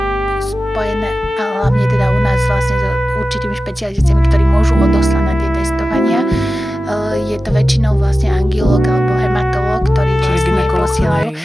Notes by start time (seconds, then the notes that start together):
Already playing: G1 A3 B3 D4 G4 F#5
0.53 A4
1.23 muted upright bass stroke
1.63 B1
1.70 B4
3.98 C2
4.05 E4
4.75 G3 A#3 D4
4.80 E4
5.92 C4 E4 F#4, muted upright bass stroke
6.32 G1
7.12 C5
7.48 C2 A#4
7.91 G4
8.27 F#4
8.61 A3 B3
8.65 B1 D4
8.70 F#4
9.81 C2
9.87 A4
10.99 F#1
11.05 B4